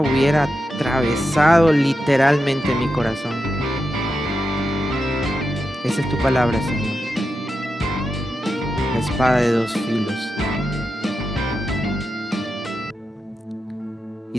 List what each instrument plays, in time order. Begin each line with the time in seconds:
0.04 fingered electric bass G1, steel-string acoustic guitar G2 D3 G3 A#3 D4 G4, distorted electric guitar G2 D3, lead electric guitar A#4
0.22 fingered electric bass G1, distorted electric guitar G2 D3
0.38 steel-string acoustic guitar G3 A#3 D4 G4
0.70 steel-string acoustic guitar G2 D3 G3 A#3 D4 G4, lead electric guitar D5
0.86 fingered electric bass G1, distorted electric guitar G2 D3
1.03 fingered electric bass C2, distorted electric guitar C3 G3, steel-string acoustic guitar G3 A#3 D4 G4
1.18 fingered electric bass G1, distorted electric guitar G2 D3
1.33 fingered electric bass G1, distorted electric guitar G2 D3, steel-string acoustic guitar G3 A#3 D4 G4, lead electric guitar C5
1.50 fingered electric bass G1, distorted electric guitar G2 D3
1.68 lead electric guitar A#4
1.99 steel-string acoustic guitar G2 D3 G3 A#3 D4 G4
2.30 steel-string acoustic guitar G3 A#3 D4 G4, lead electric guitar D5
2.61 fingered electric bass G1, steel-string acoustic guitar G2 D3 G3 A#3 D4 G4, distorted electric guitar G2
2.65 distorted electric guitar D3
2.79 fingered electric bass G1, distorted electric guitar G2 D3, lead electric guitar C5
2.94 steel-string acoustic guitar G3 A#3 D4 G4
3.00 lead electric guitar D5
3.27 steel-string acoustic guitar G2 D3 G3 A#3 D4 G4
3.31 lead electric guitar E5
3.44 fingered electric bass G1, distorted electric guitar G2 D3
3.59 fingered electric bass C2, distorted electric guitar C3 G3, steel-string acoustic guitar G3 A#3 D4 G4
3.64 lead electric guitar D5
3.76 fingered electric bass G1, distorted electric guitar G2 D3
3.92 fingered electric bass A1, distorted electric guitar A2 E3, steel-string acoustic guitar G3 A#3 D4 G4
4.09 fingered electric bass D2, distorted electric guitar D3 A3
4.24 fingered electric bass G1, distorted electric guitar G2 D3 G3
4.57 steel-string acoustic guitar G2 D3 G3 A#3 D4 G4
4.89 fingered electric bass C2, distorted electric guitar C3 G3 C4, steel-string acoustic guitar G3 A#3 D4 G4, lead electric guitar E5
5.22 fingered electric bass G1, distorted electric guitar G2 D3, steel-string acoustic guitar G2 D3 G3 A#3 D4 G4, lead electric guitar C5, kick, closed hi-hat
5.40 fingered electric bass G1, distorted electric guitar G2 D3, lead electric guitar D5
5.55 steel-string acoustic guitar G3 A#3 D4 G4, closed hi-hat
5.88 steel-string acoustic guitar G2 D3 G3 A#3 D4 G4, lead electric guitar A#4, snare, closed hi-hat, tambourine
6.04 fingered electric bass G1, distorted electric guitar G2 D3
6.19 fingered electric bass C2, distorted electric guitar C3 G3, steel-string acoustic guitar G3 A#3 D4, kick, closed hi-hat
6.35 fingered electric bass G1, distorted electric guitar G2 D3
6.51 fingered electric bass G1, distorted electric guitar G2 D3, steel-string acoustic guitar G3 A#3 D4 G4, lead electric guitar A#4, kick, closed hi-hat
6.67 fingered electric bass G1, distorted electric guitar G2 D3, lead electric guitar C5
6.84 closed hi-hat
7.02 snare
7.16 steel-string acoustic guitar G2 D3 G3 A#3 D4 G4, lead electric guitar D5, snare, closed hi-hat, tambourine
7.47 steel-string acoustic guitar G3 A#3 D4 G4, lead electric guitar E5, closed hi-hat
7.80 fingered electric bass G1, distorted electric guitar G2 D3, steel-string acoustic guitar G2 D3 G3 A#3 D4 G4, lead electric guitar C5, kick, closed hi-hat
7.96 fingered electric bass G1, distorted electric guitar G2 D3, lead electric guitar D5
8.13 steel-string acoustic guitar G3 A#3 D4 G4, closed hi-hat
8.43 steel-string acoustic guitar G2 D3 G3 A#3 D4 G4, lead electric guitar A#4, snare, closed hi-hat, tambourine
8.62 fingered electric bass G1, distorted electric guitar G2 D3
8.76 fingered electric bass C2, distorted electric guitar C3 G3, steel-string acoustic guitar G3 A#3 D4 G4, kick, closed hi-hat
8.91 fingered electric bass G1, distorted electric guitar G2 D3, lead electric guitar A4
9.07 fingered electric bass G1, distorted electric guitar G2 D3, steel-string acoustic guitar G3, lead electric guitar D5, kick
9.11 steel-string acoustic guitar A#3 D4 G4, closed hi-hat
9.25 fingered electric bass G1, distorted electric guitar G2 D3, lead electric guitar E5
9.42 closed hi-hat
9.75 steel-string acoustic guitar G2 D3 G3 A#3 D4 G4, lead electric guitar D5, snare, closed hi-hat, tambourine
10.05 steel-string acoustic guitar G3 A#3 D4 G4, lead electric guitar G5, closed hi-hat
10.37 fingered electric bass G1, steel-string acoustic guitar G2 D3 G3 A#3 D4 G4, distorted electric guitar G2 D3, lead electric guitar E5, kick, closed hi-hat
10.53 fingered electric bass G1, distorted electric guitar G2 D3, lead electric guitar F5
10.71 steel-string acoustic guitar G3 A#3 D4 G4, closed hi-hat
11.01 steel-string acoustic guitar G2 D3 G3 A#3 D4 G4, lead electric guitar D5, snare, closed hi-hat, tambourine
11.18 fingered electric bass G1, distorted electric guitar G2 D3
11.34 fingered electric bass C2, distorted electric guitar C3 G3, steel-string acoustic guitar G3 A#3 D4 G4, lead electric guitar G5, kick, closed hi-hat
11.52 fingered electric bass G1, distorted electric guitar G2 D3
11.65 fingered electric bass G1, distorted electric guitar G2 D3, steel-string acoustic guitar G3 A#3 D4 G4, kick, closed hi-hat
11.69 lead electric guitar E5
11.83 fingered electric bass G1, distorted electric guitar G2 D3, lead electric guitar F5
12.01 closed hi-hat
12.32 steel-string acoustic guitar G2 D3 G3 A#3 D4 G4, lead electric guitar D5, snare, closed hi-hat, tambourine
12.65 steel-string acoustic guitar G3 A#3 D4 G4, lead electric guitar E5, closed hi-hat